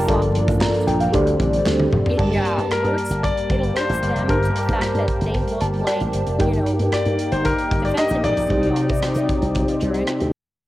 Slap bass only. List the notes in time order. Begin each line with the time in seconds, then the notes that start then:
0.08 G1
0.48 A1
0.87 A#1
1.14 D2
1.40 A1
1.66 D2
1.92 F1
2.19 G1
2.58 G2
2.71 muted slap bass stroke
2.84 G2
3.10 G1
3.50 G1
3.89 A1
4.02 G1
4.15 F1
4.29 G1
4.69 G2
4.82 muted slap bass stroke
4.95 G2
5.21 G1
5.61 G1
6.01 A1
6.14 G1
6.27 F1
6.40 G1
6.80 G2
6.93 muted slap bass stroke
7.06 G2
7.32 G1
7.71 G1
8.11 A#1
8.24 A1
8.37 A#1
8.50 C2
8.89 C3
9.03 muted slap bass stroke
9.16 C3
9.42 C2
9.82 C2
10.21 D2